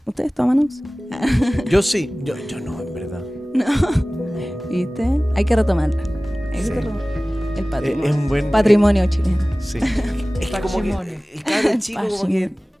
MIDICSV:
0, 0, Header, 1, 5, 480
1, 0, Start_track
1, 0, Tempo, 560748
1, 469, Time_signature, 4, 2, 24, 8
1, 9404, End_track
2, 0, Start_track
2, 0, Title_t, "Synth texture"
2, 0, Program_c, 0, 99
2, 470, Note_on_c, 0, 75, 80
2, 8146, Note_off_c, 0, 75, 0
2, 8156, Note_on_c, 0, 75, 86
2, 9404, Note_off_c, 0, 75, 0
2, 9404, End_track
3, 0, Start_track
3, 0, Title_t, "Kalimba"
3, 0, Program_c, 1, 108
3, 462, Note_on_c, 1, 59, 72
3, 594, Note_off_c, 1, 59, 0
3, 843, Note_on_c, 1, 68, 68
3, 943, Note_off_c, 1, 68, 0
3, 945, Note_on_c, 1, 59, 90
3, 1177, Note_off_c, 1, 59, 0
3, 1190, Note_on_c, 1, 71, 67
3, 1311, Note_off_c, 1, 71, 0
3, 1319, Note_on_c, 1, 66, 88
3, 1381, Note_off_c, 1, 66, 0
3, 1672, Note_on_c, 1, 59, 64
3, 1799, Note_off_c, 1, 59, 0
3, 2046, Note_on_c, 1, 68, 68
3, 2144, Note_off_c, 1, 68, 0
3, 2150, Note_on_c, 1, 59, 77
3, 2379, Note_off_c, 1, 59, 0
3, 2385, Note_on_c, 1, 71, 71
3, 2509, Note_off_c, 1, 71, 0
3, 2525, Note_on_c, 1, 66, 92
3, 2584, Note_off_c, 1, 66, 0
3, 2869, Note_on_c, 1, 59, 72
3, 2998, Note_off_c, 1, 59, 0
3, 3243, Note_on_c, 1, 68, 69
3, 3343, Note_off_c, 1, 68, 0
3, 3351, Note_on_c, 1, 59, 86
3, 3580, Note_off_c, 1, 59, 0
3, 3585, Note_on_c, 1, 71, 68
3, 3709, Note_off_c, 1, 71, 0
3, 3726, Note_on_c, 1, 66, 88
3, 3785, Note_off_c, 1, 66, 0
3, 4065, Note_on_c, 1, 59, 60
3, 4196, Note_off_c, 1, 59, 0
3, 4440, Note_on_c, 1, 68, 68
3, 4542, Note_off_c, 1, 68, 0
3, 4547, Note_on_c, 1, 61, 80
3, 4778, Note_off_c, 1, 61, 0
3, 4784, Note_on_c, 1, 73, 79
3, 4909, Note_off_c, 1, 73, 0
3, 4920, Note_on_c, 1, 64, 89
3, 4982, Note_off_c, 1, 64, 0
3, 5263, Note_on_c, 1, 61, 73
3, 5395, Note_off_c, 1, 61, 0
3, 5639, Note_on_c, 1, 68, 68
3, 5741, Note_off_c, 1, 68, 0
3, 5742, Note_on_c, 1, 61, 91
3, 5975, Note_off_c, 1, 61, 0
3, 5988, Note_on_c, 1, 73, 64
3, 6110, Note_off_c, 1, 73, 0
3, 6124, Note_on_c, 1, 64, 97
3, 6184, Note_off_c, 1, 64, 0
3, 6466, Note_on_c, 1, 61, 64
3, 6596, Note_off_c, 1, 61, 0
3, 6839, Note_on_c, 1, 68, 69
3, 6941, Note_off_c, 1, 68, 0
3, 6944, Note_on_c, 1, 61, 97
3, 7176, Note_off_c, 1, 61, 0
3, 7184, Note_on_c, 1, 73, 78
3, 7308, Note_off_c, 1, 73, 0
3, 7320, Note_on_c, 1, 64, 89
3, 7382, Note_off_c, 1, 64, 0
3, 7425, Note_on_c, 1, 64, 89
3, 7504, Note_off_c, 1, 64, 0
3, 7666, Note_on_c, 1, 61, 83
3, 7796, Note_off_c, 1, 61, 0
3, 8042, Note_on_c, 1, 61, 90
3, 8137, Note_off_c, 1, 61, 0
3, 8147, Note_on_c, 1, 59, 71
3, 8277, Note_off_c, 1, 59, 0
3, 8522, Note_on_c, 1, 68, 68
3, 8623, Note_off_c, 1, 68, 0
3, 8625, Note_on_c, 1, 59, 97
3, 8857, Note_off_c, 1, 59, 0
3, 8858, Note_on_c, 1, 71, 68
3, 8986, Note_off_c, 1, 71, 0
3, 8992, Note_on_c, 1, 66, 97
3, 9058, Note_off_c, 1, 66, 0
3, 9337, Note_on_c, 1, 59, 68
3, 9404, Note_off_c, 1, 59, 0
3, 9404, End_track
4, 0, Start_track
4, 0, Title_t, "Analog synth bass"
4, 0, Program_c, 2, 38
4, 4309, Note_on_c, 2, 37, 89
4, 5113, Note_off_c, 2, 37, 0
4, 5161, Note_on_c, 2, 32, 97
4, 5707, Note_off_c, 2, 32, 0
4, 5747, Note_on_c, 2, 32, 75
4, 6668, Note_off_c, 2, 32, 0
4, 7079, Note_on_c, 2, 32, 95
4, 7386, Note_off_c, 2, 32, 0
4, 7563, Note_on_c, 2, 37, 93
4, 8108, Note_off_c, 2, 37, 0
4, 8144, Note_on_c, 2, 32, 90
4, 8951, Note_off_c, 2, 32, 0
4, 9002, Note_on_c, 2, 27, 106
4, 9404, Note_off_c, 2, 27, 0
4, 9404, End_track
5, 0, Start_track
5, 0, Title_t, "Drums"
5, 476, Note_on_c, 9, 69, 28
5, 562, Note_off_c, 9, 69, 0
5, 713, Note_on_c, 9, 69, 66
5, 715, Note_on_c, 9, 63, 52
5, 798, Note_off_c, 9, 69, 0
5, 801, Note_off_c, 9, 63, 0
5, 958, Note_on_c, 9, 62, 46
5, 1044, Note_off_c, 9, 62, 0
5, 1195, Note_on_c, 9, 69, 67
5, 1280, Note_off_c, 9, 69, 0
5, 1333, Note_on_c, 9, 63, 64
5, 1419, Note_off_c, 9, 63, 0
5, 1567, Note_on_c, 9, 62, 48
5, 1653, Note_off_c, 9, 62, 0
5, 1673, Note_on_c, 9, 62, 51
5, 1674, Note_on_c, 9, 69, 67
5, 1758, Note_off_c, 9, 62, 0
5, 1759, Note_off_c, 9, 69, 0
5, 1804, Note_on_c, 9, 45, 70
5, 1805, Note_on_c, 9, 63, 57
5, 1890, Note_off_c, 9, 45, 0
5, 1891, Note_off_c, 9, 63, 0
5, 1915, Note_on_c, 9, 69, 28
5, 2000, Note_off_c, 9, 69, 0
5, 2151, Note_on_c, 9, 69, 69
5, 2237, Note_off_c, 9, 69, 0
5, 2287, Note_on_c, 9, 63, 61
5, 2287, Note_on_c, 9, 64, 83
5, 2290, Note_on_c, 9, 69, 41
5, 2372, Note_off_c, 9, 63, 0
5, 2372, Note_off_c, 9, 64, 0
5, 2376, Note_off_c, 9, 69, 0
5, 2394, Note_on_c, 9, 69, 31
5, 2480, Note_off_c, 9, 69, 0
5, 2531, Note_on_c, 9, 62, 36
5, 2617, Note_off_c, 9, 62, 0
5, 2627, Note_on_c, 9, 63, 58
5, 2629, Note_on_c, 9, 62, 31
5, 2630, Note_on_c, 9, 69, 72
5, 2712, Note_off_c, 9, 63, 0
5, 2715, Note_off_c, 9, 62, 0
5, 2716, Note_off_c, 9, 69, 0
5, 2767, Note_on_c, 9, 69, 41
5, 2853, Note_off_c, 9, 69, 0
5, 2871, Note_on_c, 9, 69, 30
5, 2875, Note_on_c, 9, 62, 49
5, 2957, Note_off_c, 9, 69, 0
5, 2960, Note_off_c, 9, 62, 0
5, 3112, Note_on_c, 9, 69, 72
5, 3198, Note_off_c, 9, 69, 0
5, 3248, Note_on_c, 9, 69, 40
5, 3253, Note_on_c, 9, 63, 78
5, 3333, Note_off_c, 9, 69, 0
5, 3338, Note_off_c, 9, 63, 0
5, 3352, Note_on_c, 9, 69, 31
5, 3437, Note_off_c, 9, 69, 0
5, 3487, Note_on_c, 9, 63, 59
5, 3573, Note_off_c, 9, 63, 0
5, 3593, Note_on_c, 9, 63, 55
5, 3594, Note_on_c, 9, 69, 67
5, 3679, Note_off_c, 9, 63, 0
5, 3680, Note_off_c, 9, 69, 0
5, 3729, Note_on_c, 9, 69, 41
5, 3730, Note_on_c, 9, 62, 50
5, 3815, Note_off_c, 9, 69, 0
5, 3816, Note_off_c, 9, 62, 0
5, 3833, Note_on_c, 9, 69, 31
5, 3918, Note_off_c, 9, 69, 0
5, 3970, Note_on_c, 9, 64, 68
5, 4056, Note_off_c, 9, 64, 0
5, 4067, Note_on_c, 9, 45, 68
5, 4071, Note_on_c, 9, 69, 76
5, 4153, Note_off_c, 9, 45, 0
5, 4157, Note_off_c, 9, 69, 0
5, 4209, Note_on_c, 9, 69, 42
5, 4295, Note_off_c, 9, 69, 0
5, 4314, Note_on_c, 9, 69, 31
5, 4399, Note_off_c, 9, 69, 0
5, 4548, Note_on_c, 9, 63, 57
5, 4549, Note_on_c, 9, 69, 78
5, 4634, Note_off_c, 9, 63, 0
5, 4635, Note_off_c, 9, 69, 0
5, 4686, Note_on_c, 9, 69, 40
5, 4772, Note_off_c, 9, 69, 0
5, 4789, Note_on_c, 9, 62, 51
5, 4793, Note_on_c, 9, 69, 32
5, 4874, Note_off_c, 9, 62, 0
5, 4878, Note_off_c, 9, 69, 0
5, 5031, Note_on_c, 9, 69, 70
5, 5117, Note_off_c, 9, 69, 0
5, 5168, Note_on_c, 9, 69, 41
5, 5169, Note_on_c, 9, 63, 71
5, 5253, Note_off_c, 9, 69, 0
5, 5254, Note_off_c, 9, 63, 0
5, 5273, Note_on_c, 9, 69, 31
5, 5358, Note_off_c, 9, 69, 0
5, 5416, Note_on_c, 9, 62, 43
5, 5501, Note_off_c, 9, 62, 0
5, 5511, Note_on_c, 9, 62, 50
5, 5512, Note_on_c, 9, 69, 66
5, 5596, Note_off_c, 9, 62, 0
5, 5597, Note_off_c, 9, 69, 0
5, 5642, Note_on_c, 9, 63, 58
5, 5646, Note_on_c, 9, 45, 71
5, 5650, Note_on_c, 9, 69, 43
5, 5728, Note_off_c, 9, 63, 0
5, 5731, Note_off_c, 9, 45, 0
5, 5736, Note_off_c, 9, 69, 0
5, 5754, Note_on_c, 9, 69, 31
5, 5839, Note_off_c, 9, 69, 0
5, 5992, Note_on_c, 9, 69, 80
5, 6077, Note_off_c, 9, 69, 0
5, 6128, Note_on_c, 9, 64, 85
5, 6128, Note_on_c, 9, 69, 44
5, 6129, Note_on_c, 9, 63, 57
5, 6213, Note_off_c, 9, 69, 0
5, 6214, Note_off_c, 9, 63, 0
5, 6214, Note_off_c, 9, 64, 0
5, 6234, Note_on_c, 9, 69, 31
5, 6235, Note_on_c, 9, 64, 79
5, 6320, Note_off_c, 9, 69, 0
5, 6321, Note_off_c, 9, 64, 0
5, 6367, Note_on_c, 9, 62, 28
5, 6453, Note_off_c, 9, 62, 0
5, 6472, Note_on_c, 9, 69, 78
5, 6473, Note_on_c, 9, 63, 61
5, 6474, Note_on_c, 9, 62, 30
5, 6558, Note_off_c, 9, 63, 0
5, 6558, Note_off_c, 9, 69, 0
5, 6559, Note_off_c, 9, 62, 0
5, 6610, Note_on_c, 9, 69, 44
5, 6695, Note_off_c, 9, 69, 0
5, 6711, Note_on_c, 9, 69, 32
5, 6720, Note_on_c, 9, 62, 44
5, 6797, Note_off_c, 9, 69, 0
5, 6805, Note_off_c, 9, 62, 0
5, 6952, Note_on_c, 9, 69, 73
5, 7037, Note_off_c, 9, 69, 0
5, 7084, Note_on_c, 9, 63, 65
5, 7089, Note_on_c, 9, 69, 43
5, 7170, Note_off_c, 9, 63, 0
5, 7175, Note_off_c, 9, 69, 0
5, 7193, Note_on_c, 9, 69, 31
5, 7279, Note_off_c, 9, 69, 0
5, 7331, Note_on_c, 9, 63, 65
5, 7417, Note_off_c, 9, 63, 0
5, 7432, Note_on_c, 9, 69, 76
5, 7442, Note_on_c, 9, 63, 58
5, 7518, Note_off_c, 9, 69, 0
5, 7527, Note_off_c, 9, 63, 0
5, 7569, Note_on_c, 9, 62, 46
5, 7571, Note_on_c, 9, 69, 42
5, 7654, Note_off_c, 9, 62, 0
5, 7657, Note_off_c, 9, 69, 0
5, 7675, Note_on_c, 9, 69, 32
5, 7760, Note_off_c, 9, 69, 0
5, 7804, Note_on_c, 9, 64, 77
5, 7889, Note_off_c, 9, 64, 0
5, 7910, Note_on_c, 9, 45, 73
5, 7914, Note_on_c, 9, 69, 77
5, 7995, Note_off_c, 9, 45, 0
5, 8000, Note_off_c, 9, 69, 0
5, 8047, Note_on_c, 9, 69, 44
5, 8133, Note_off_c, 9, 69, 0
5, 8147, Note_on_c, 9, 36, 114
5, 8153, Note_on_c, 9, 69, 30
5, 8232, Note_off_c, 9, 36, 0
5, 8238, Note_off_c, 9, 69, 0
5, 8383, Note_on_c, 9, 45, 59
5, 8388, Note_on_c, 9, 69, 70
5, 8469, Note_off_c, 9, 45, 0
5, 8473, Note_off_c, 9, 69, 0
5, 8524, Note_on_c, 9, 69, 42
5, 8609, Note_off_c, 9, 69, 0
5, 8628, Note_on_c, 9, 69, 29
5, 8714, Note_off_c, 9, 69, 0
5, 8865, Note_on_c, 9, 36, 101
5, 8865, Note_on_c, 9, 69, 73
5, 8950, Note_off_c, 9, 69, 0
5, 8951, Note_off_c, 9, 36, 0
5, 8999, Note_on_c, 9, 69, 40
5, 9085, Note_off_c, 9, 69, 0
5, 9099, Note_on_c, 9, 37, 73
5, 9104, Note_on_c, 9, 69, 32
5, 9185, Note_off_c, 9, 37, 0
5, 9189, Note_off_c, 9, 69, 0
5, 9344, Note_on_c, 9, 69, 71
5, 9345, Note_on_c, 9, 36, 57
5, 9404, Note_off_c, 9, 36, 0
5, 9404, Note_off_c, 9, 69, 0
5, 9404, End_track
0, 0, End_of_file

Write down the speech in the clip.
¿Ustedes toman once? Yo sí, yo, yo no, en verdad. No. No. ¿Viste? Hay que retomarla. Hay que Sí. retom- El Eh, patrimonio. es un buen. Patrimonio chileno. Sí. es que como que el cabro chico como que Patrimonio.